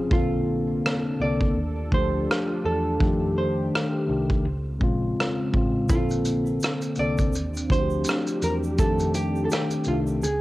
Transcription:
Already playing: F3 C4 C#4 G#4
0.09 A#1 C3 D3 A#3 C4 D4 F4 A4, kick
0.14 A4
0.86 cross-stick
1.19 C2 D3 A#3 C4 D5
1.23 A4
1.41 kick
1.56 D#2 F4 G4
1.91 D2 F3 A3 D4 C5, kick
1.95 G4
2.31 cross-stick
2.65 E2 A4
2.98 F2 D#3 A3 D4 G4, kick
3.03 G4
3.38 C5
3.75 cross-stick
4.06 C2 D#3 A3 D4
4.11 G4
4.30 kick
4.44 C#2 C#3 G#3 C4 F4
4.79 A#1 C#3 G#3 C4, kick
4.83 F4
5.20 cross-stick
5.52 A1 C#3 G#3 C4, kick
5.57 F4
5.88 A#1 C3 D3 A#3 C4 D4 F4, kick, shaker
5.92 A4
6.09 shaker
6.11 shaker
6.25 closed hi-hat, shaker
6.46 shaker
6.60 shaker
6.63 cross-stick, shaker
6.81 shaker
6.95 C2 D3 A#3 C4 D5, closed hi-hat, shaker
7.00 A4
7.18 kick, shaker
7.33 D#2 F4 G4, shaker
7.35 shaker
7.54 shaker
7.57 shaker
7.69 D2 F3 A3 D4 C5, kick, closed hi-hat, shaker
7.73 F#4
7.80 G4
7.90 shaker
8.04 shaker
8.06 cross-stick, shaker
8.27 shaker
8.42 E2 A#4, closed hi-hat, shaker
8.63 shaker
8.78 F2 D#3 A3 D4 A4, kick, shaker
8.82 G4
8.99 shaker
9.14 G4, closed hi-hat, shaker
9.36 shaker
9.45 A4
9.50 G4, shaker
9.52 cross-stick, shaker
9.71 shaker
9.84 C2 D#3 A3 F4, closed hi-hat, shaker
9.89 D4 A4
10.07 shaker
10.22 C#2 C#3 G#3 F4 G#4 C5, shaker
10.24 shaker

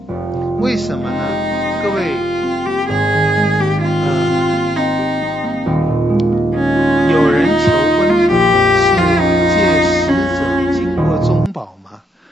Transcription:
Already playing: C2 F3 A#3 C4 D4
0.09 F1 F2
0.34 C3
0.58 G#3
0.82 A#3
1.05 C4 D#4
1.29 G4
1.51 C4
1.75 A#3
1.97 C4 F4
2.21 G4
2.43 C4
2.66 A#3 G4
2.88 G#1 G#2 G#4
3.13 D#3
3.37 G#3
3.59 A#3 G4
3.81 C4 F4
4.06 G4
4.29 C4
4.53 A#3
4.76 C4 D#4
4.99 G4
5.22 C4
5.44 A#3
5.66 D#1 D#2
5.88 A#2
6.09 G#3
6.32 A#3
6.54 C#4 D#4
6.76 F4
6.98 D#4
7.20 A#3
7.42 D#4
7.64 F4
7.87 D#4
8.10 A#3 F4
8.31 A#1 G4
8.53 F2
8.75 A#3
8.96 F2 F4
9.18 C#4 D#4
9.41 F4
9.63 C#4
9.84 A#3
10.07 C#4
10.30 F4
10.52 C#4
10.75 A#3
10.97 D#1 D#2
11.21 A#2

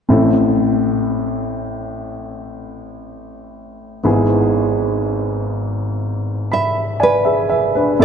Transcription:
0.09 A1 A2 C4 E4 A4
4.04 G#1 G#2 B3 E4 G#4
6.52 E5 B5
7.00 B4 D5 G#5
7.25 G#4 E5
7.49 E5
7.75 D4 B4
7.99 A1 A2 C4 E4 A4

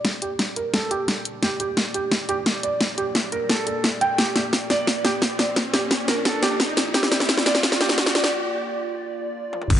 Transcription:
Already playing: A#3 G4 D5, riser
0.05 kick, snare, closed hi-hat
0.22 G4, closed hi-hat
0.39 kick, snare, closed hi-hat
0.56 A#4, closed hi-hat
0.74 A4, kick, snare, closed hi-hat
0.91 G4, closed hi-hat
1.08 kick, snare, closed hi-hat
1.25 closed hi-hat
1.43 G4, kick, snare, closed hi-hat
1.60 G4, closed hi-hat
1.77 kick, snare, closed hi-hat
1.94 G4, closed hi-hat
2.12 kick, snare, closed hi-hat
2.29 G4, closed hi-hat
2.46 kick, snare, closed hi-hat
2.63 D5, closed hi-hat
2.81 kick, snare, closed hi-hat
2.98 G4, closed hi-hat
3.15 kick, snare, closed hi-hat
3.32 A#4, closed hi-hat
3.49 A4, kick, snare, closed hi-hat
3.67 A4, closed hi-hat
3.84 kick, snare, closed hi-hat
4.01 G5, closed hi-hat
4.18 F4 G4, kick, snare, closed hi-hat
4.36 G4, snare, closed hi-hat
4.53 kick, snare, closed hi-hat
4.70 D5, snare, closed hi-hat
4.87 kick, snare, closed hi-hat
5.05 G4, snare, closed hi-hat
5.22 kick, snare, closed hi-hat
5.39 D5, snare, closed hi-hat
5.56 kick, snare, closed hi-hat
5.74 G4, snare, closed hi-hat
5.91 kick, snare, closed hi-hat
6.08 A#4, snare, closed hi-hat
6.25 A4, kick, snare, closed hi-hat
6.43 G4, snare, closed hi-hat
6.60 kick, snare, closed hi-hat
6.77 snare, closed hi-hat
6.94 G4, kick, snare, closed hi-hat
7.03 snare
7.12 G4, snare, closed hi-hat
7.20 snare
7.29 kick, snare, closed hi-hat
7.37 snare
7.46 D5, snare, closed hi-hat
7.55 snare
7.63 kick, snare, closed hi-hat
7.72 snare
7.80 G4, snare, closed hi-hat
7.89 snare
7.98 kick, snare, closed hi-hat
8.06 snare
8.15 D5, snare, closed hi-hat
8.24 snare
9.53 high tom
9.62 mid tom
9.70 G1 A#3 G4 D5, kick, closed hi-hat, crash, impact

